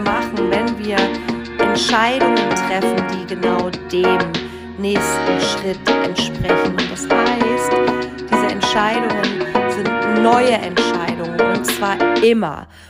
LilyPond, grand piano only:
\new Staff \with { instrumentName = "Grand piano" } { \time 4/4 \key ees \minor \tempo 4 = 98 <bes d' f' bes'>16 r8 <bes d' f' bes'>16 r4. <bes d' f' bes'>16 r8. <bes d' f' bes'>8 | <bes des' ges' bes'>16 r8 <bes des' ges' bes'>16 r4. <bes des' ges' bes'>16 r4 r16 | <des' ees' ges' bes'>8. <des' ees' ges' bes'>16 r8 <des' ees' ges' bes'>16 r8. <des' ees' ges' bes'>16 r8. <des' ees' ges' bes'>16 r16 | <b dis' fis' b'>8. <b dis' fis' b'>16 r8 <b dis' fis' b'>16 r16 <b dis' fis' b'>16 r8 <b dis' fis' b'>16 r8 <b dis' fis' b'>16 r16 |
<bes d' f' bes'>8. <bes d' f' bes'>16 r8 <bes d' f' bes'>16 r8. <bes d' f' bes'>16 r8. <bes d' f' bes'>16 r16 | }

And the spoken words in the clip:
machen, wenn wir Entscheidungen treffen, die genau dem nächsten Schritt entsprechen. Und das heißt, diese Entscheidungen sind neue Entscheidungen und zwar immer.